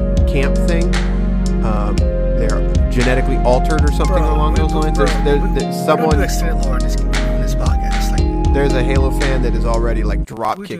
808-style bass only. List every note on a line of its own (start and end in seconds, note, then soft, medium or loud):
0.00 0.15 F#1 loud
0.17 1.94 F#1 loud
1.98 2.72 F1 loud
2.75 3.75 F1 loud
3.79 4.53 G#1 loud
4.56 5.56 F1 loud
6.11 7.63 F1 loud
7.66 8.16 F1 loud
8.18 8.93 F1 loud
8.96 10.01 F1 loud
9.99 10.24 G1 loud